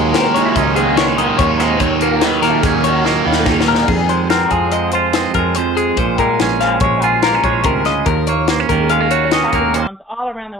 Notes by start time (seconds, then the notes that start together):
Already playing: D#2 A#2 D#3 F#3 G#3 A#3 D#4 D#5
0.13 D#3 F#3 A#3 D#4 A#4, snare, closed hi-hat
0.34 D#2 A#2 D#3 F#3 G#3 A#3 D#4 C#5, closed hi-hat
0.55 C#2 D#3 F#3 A#3 C#4 D#4 D#5, kick, closed hi-hat
0.75 D#3 F#3 A#3 D#4 G#4, closed hi-hat
0.96 D#2 A#2 D#3 F#3 G#3 A#3 D#4 C#5, snare, closed hi-hat
1.16 D#3 F#3 A#3 D#4 D#5, closed hi-hat
1.37 D#2 A#2 D#3 F#3 A#3 D#4 C#5, kick, closed hi-hat
1.58 D#3 F#3 G#3 A#3 D#4 D#5, snare, closed hi-hat
1.78 D#2 A#2 D#3 F#3 A#3 D#4 C#5, kick, closed hi-hat
1.99 D#3 F#3 A#3 D#4 A#4, closed hi-hat
2.20 D#3 F#3 A#3 D#4 B4, snare, closed hi-hat
2.41 D#2 A#2 D#3 F#3 A#3 D#4 A#4, snare, closed hi-hat
2.62 D#2 D#3 F#3 A#3 C#4 D#4 G#4, kick, snare, closed hi-hat
2.82 D#3 F#3 A#3 D#4 C#5, closed hi-hat
2.87 D#3
3.04 D#2 A#2 D#3 F#3 A#3 D#4 D#5, snare
3.25 D#2 D#3 F#3 A#3 D#4 B4
3.32 snare
3.46 D#2 A#2 D#3 F#3 A#3 D#4 A#4, kick, snare
3.61 snare
3.67 D#2 D#3 F#3 A#3 D#4 A#4
3.75 snare
3.88 F2 G#4, kick, crash
4.09 G#3 C5, closed hi-hat
4.30 C4 A#4, snare, closed hi-hat
4.51 F2 F3 G#4, kick, closed hi-hat
4.72 G#3 D#5, closed hi-hat
4.92 F4 C5, closed hi-hat
5.13 C4 D#5, snare, closed hi-hat
5.34 F2 A#4, kick, closed hi-hat
5.38 G#3
5.55 F2 C5, closed hi-hat
5.77 G#3 G#4, closed hi-hat
5.97 A#1 A#2 C5, kick, closed hi-hat
6.18 A#2 G#3 A#4, kick, closed hi-hat
6.40 A#1 C#4 G#4, snare, closed hi-hat
6.61 F3 F5, snare, closed hi-hat
6.80 A#1 G#3 C#5, kick, closed hi-hat
7.02 F4 G#4, closed hi-hat
7.23 A#3 A#4, snare, closed hi-hat
7.35 C#4
7.44 A#1 G#3 C#5, kick, closed hi-hat
7.64 D2 C3 A#4, kick, closed hi-hat
7.85 C#3 D#5, snare, closed hi-hat
8.06 D#2 A#4, kick, closed hi-hat
8.27 A#3 C#5, closed hi-hat
8.48 A#3 C5, snare, closed hi-hat
8.60 C#4
8.69 D#2 D#3 A#4, kick, closed hi-hat
8.90 G#3 F5, closed hi-hat
9.00 A#3
9.11 F#4 C#5, closed hi-hat
9.31 C#4 D#5, snare, closed hi-hat
9.53 D#2 A#3 A#4, kick, closed hi-hat
9.74 D#2 C5, closed hi-hat